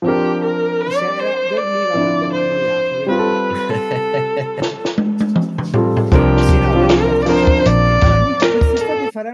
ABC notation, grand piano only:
X:1
M:4/4
L:1/16
Q:"Swing 16ths" 1/4=79
K:Gm
V:1 name="Grand piano"
[F,CDB]8- [F,CDB]2 [F,CD=EF]6 | [G,CFGA]12- [G,CFGA]2 [G,CFA]2 | [F,CDB]3 [F,CDF]3 [F,CDB]6- [F,CDB] z3 |]